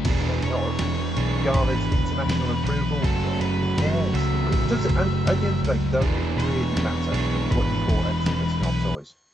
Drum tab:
CC |x---------------|----------------|----------------|
RD |x-x-x-x-x-x-x-x-|x-x-x-x-x-x-x-x-|x-x-x-x-x-x-x-x-|
SD |----o--o----o---|----o--o----o---|----o--o----o---|
BD |o-------o-o-----|o-------o-o-----|o-------o-o-----|